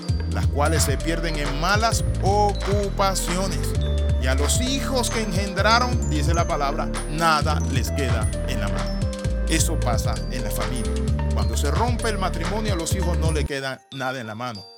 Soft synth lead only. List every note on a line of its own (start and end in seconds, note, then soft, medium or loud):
0.54 1.02 E5 loud
1.00 1.47 D5 loud
1.46 1.70 B4 medium
1.69 2.15 C5 medium
3.06 3.24 C5 medium
3.22 3.31 B4 medium
3.29 3.76 A4 medium
3.75 4.22 D5 loud
4.21 4.68 E5 loud
4.67 5.14 D5 loud
5.12 5.58 C5 loud
5.58 6.01 C5 medium
6.27 6.44 B4 loud
6.43 6.51 D5 medium
6.50 6.96 C5 loud
7.87 8.34 E5 loud
8.33 9.01 D5 loud
9.02 10.35 C5 loud
10.39 10.63 C5 medium
10.62 11.09 A4 medium
11.08 11.55 D5 loud
11.54 11.99 E5 loud
12.00 12.47 D5 loud
12.45 12.91 C5 medium
12.91 13.34 C5 medium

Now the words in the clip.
las cuales se pierden en malas ocupaciones y a los hijos que engendraron, dice la palabra, nada les queda en la mano. Eso pasa en la familia. Cuando se rompe el matrimonio, a los hijos no le queda nada en la mano,